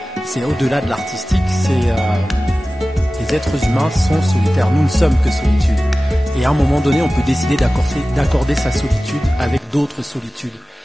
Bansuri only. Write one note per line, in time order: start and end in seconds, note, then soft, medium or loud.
0.00 0.31 F#5 medium
0.32 1.27 E5 medium
1.31 1.62 F#5 loud
1.64 1.95 G#5 medium
1.97 2.05 F#5 medium
2.29 2.65 F#5 medium
2.63 2.95 E5 medium
2.95 3.96 E5 medium
3.94 4.27 F#5 loud
3.94 3.99 G#5 medium
4.27 4.54 G#5 medium
4.27 4.32 A5 medium
4.54 4.62 G#5 medium
4.60 4.92 F#5 medium
4.93 4.99 G#5 medium
4.98 5.24 F#5 medium
5.26 5.31 F#5 medium
5.30 5.57 E5 medium
5.59 5.64 F#5 medium
5.63 6.28 E5 medium
6.58 6.64 G#5 medium
6.63 6.93 F#5 loud
6.92 6.97 A5 medium
6.96 7.24 G#5 medium
7.25 7.55 F#5 medium
7.25 7.29 G#5 medium
7.58 7.92 F#5 medium
7.90 8.23 E5 medium
8.24 9.25 E5 loud
9.23 9.58 F#5 loud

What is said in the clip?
C'est au-delà de l'artistique, c'est euh, les êtres humains sont solitaires. Nous ne sommes que solitude. Et à un moment donné, on peut décider d'accorder sa solitude avec d'autres solitudes